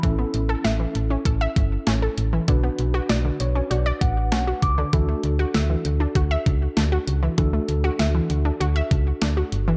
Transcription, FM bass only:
\new Staff \with { instrumentName = "FM bass" } { \clef bass \time 4/4 \key d \major \tempo 4 = 98 a,,8 a,,8 a,,8 a,,8 a,,8 g,,8 a,,8 a,,8 | b,,8 b,,8 b,,8 b,,8 b,,8 a,,8 b,,8 cis,8 | d,8 d,8 d,8 d,8 d,8 cis,8 d,8 cis,8 | d,8 d,8 d,8 d,8 d,8 cis,8 d,8 g,,8 | }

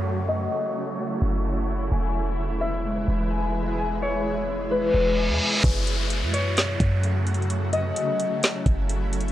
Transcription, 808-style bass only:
\new Staff \with { instrumentName = "808-style bass" } { \clef bass \time 4/4 \key fis \dorian \tempo 4 = 129 fis,4 r4. fis,,4. | e,,2~ e,,8 e,,4.~ | e,,2~ e,,8 e,,8. e,16 r8 | fis,,4~ fis,,16 fis,4~ fis,16 fis,4.~ |
fis,4 r4. fis,,4. | }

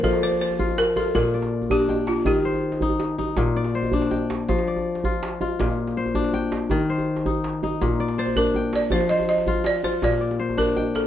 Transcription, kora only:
<<
  \new Staff \with { instrumentName = "Kora" } { \time 12/8 \key bes \major \tempo 4. = 108 r8 d''4. r8 f'4 d''4. g''4~ | g''8 c''4. r8 ees'4 d''8 c''4 g''4~ | g''8 d''4. r8 f'4 r8 c''4 g''4~ | g''8 c''4. r8 ees'4 d''8 c''4 g''4~ |
g''8 c''4. r8 f'4 d''8 c''4 g''4 | }
  \new Staff \with { instrumentName = "Kora" } { \time 12/8 \key bes \major f4 r8 f'4 r8 bes,4 r8 d'4 r8 | ees4 r8 ees'4 r8 bes,4 r8 d'4 r8 | f4 r8 f'4 r8 bes,4 r8 d'4 r8 | ees4 r8 ees'4 r8 bes,4 r8 d'4 r8 |
f4 r8 f'4 r8 bes,4 r8 d'4 r8 | }
>>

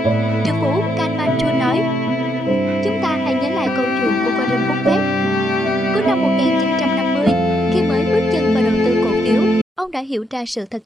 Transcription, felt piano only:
\new Staff \with { instrumentName = "Felt piano" } { \time 6/8 \key c \major \tempo 4. = 50 << { d''4. e''4. | c''2. | d''4. e''4. | f''2. | } \\ { <a, c'>8 e8 c''8 c8 e'8 c8 | g,8 c'8 c''8 c'8 e'8 c8 | g,8 g8 e''8 c'8 e'8 c'8 | f,8 a8 c''8 a8 f'8 a8 | } >> }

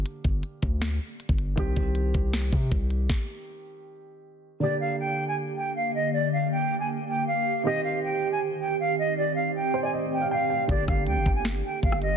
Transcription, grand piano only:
<<
  \new Staff \with { instrumentName = "Grand piano" } { \time 4/4 \key g \minor \tempo 4 = 158 r1 | r1 | r1 | r1 |
r1 | r1 | r4. c''16 d''16 ees''8. f''16 g''8 g''8 | r1 | }
  \new Staff \with { instrumentName = "Grand piano" } { \time 4/4 \key g \minor <d bes g'>1 | <ees c' g'>1~ | <ees c' g'>1 | <d bes g'>1~ |
<d bes g'>1 | <ees c' g'>1~ | <ees c' g'>1 | <d bes g'>1 | }
>>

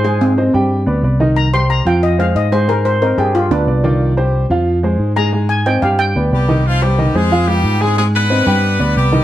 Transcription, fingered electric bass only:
\new Staff \with { instrumentName = "Fingered electric bass" } { \clef bass \time 4/4 \key c \minor \tempo 4 = 182 aes,4. g,4 d,8 c,4~ | c,4. f,4. aes,4~ | aes,4. g,4 d,8 c,4~ | c,4. f,4. aes,4~ |
aes,4. g,4 d,8 c,4~ | c,4. f,4. aes,4~ | aes,4. g,4 d,8 c,4 | }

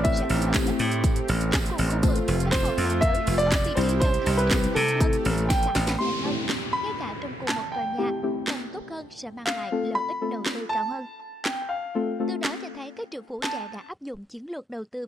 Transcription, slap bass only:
\new Staff \with { instrumentName = "Slap bass" } { \clef bass \time 4/4 \key a \minor \tempo 4 = 121 a,,8 a,,4 a,4 a,,4 a,,8~ | a,,8 f,,4 f,4 f,,4 c,8~ | c,8 c,4 c4 a,,4 a,,8 | r1 |
r1 | r1 | r1 | }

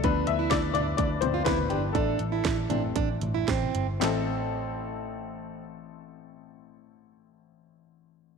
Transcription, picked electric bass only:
\new Staff \with { instrumentName = "Picked electric bass" } { \clef bass \time 4/4 \key a \minor \tempo 4 = 109 d,8 d,8 d,8 d,8 d,8 d,8 d,8 g,,8 | a,,8 a,,8 a,,8 a,,8 a,,8 a,,8 a,,8 g,,8 | a,,1~ | a,,1 | }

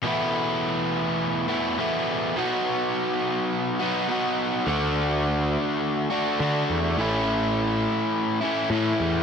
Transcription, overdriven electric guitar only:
\new Staff \with { instrumentName = "Overdriven electric guitar" } { \time 4/4 \key e \mixolydian \tempo 4 = 104 <e, b, e a b e'>2~ <e, b, e a b e'>8 <e, b, e a b e'>8 <e, b, e a b e'>4 | <b, fis b dis' fis'>2~ <b, fis b dis' fis'>8 <b, fis b dis' fis'>8 <b, fis b dis' fis'>4 | <d a d' fis'>2~ <d a d' fis'>8 <d a d' fis'>8 <d a d' fis'>4 | <a, e a cis' e'>2~ <a, e a cis' e'>8 <a, e a cis' e'>8 <a, e a cis' e'>4 | }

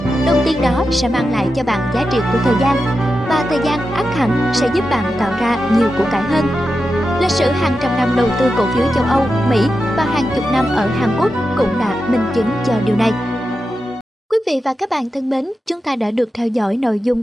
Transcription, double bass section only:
\new Staff \with { instrumentName = "Double bass section" } { \clef bass \time 3/4 \key c \major \tempo 4 = 116 c,4 c,4 c,4 | \key b \minor b,,2. | ais,,2 b,,4 | fis,,2. |
eis,,2 fis,,4 | b,,2 e,,4 | a,,2 d,4 | e,,4 fis,,4 fis,,4 |
b,,2~ b,,8 r8 | }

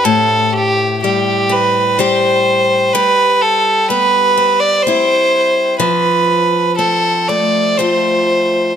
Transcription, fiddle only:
\new Staff \with { instrumentName = "Fiddle" } { \time 3/4 \key f \lydian \tempo 4 = 62 a'8 g'8 g'8 b'8 c''4 | b'8 a'8 b'8. d''16 c''4 | b'4 a'8 d''8 c''4 | }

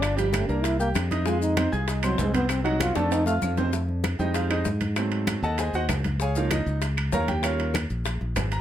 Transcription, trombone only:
\new Staff \with { instrumentName = "Trombone" } { \time 4/4 \key f \phrygian \tempo 4 = 194 d'8 f8 a8 d'8 e'8 bes8 r4 | f'8 ees'4 r4 ges8 aes8 ces'8 | c'8 ees'8 f'8 d'8 ees'8 a8 r4 | \key f \minor r1 |
r1 | r1 | r1 | }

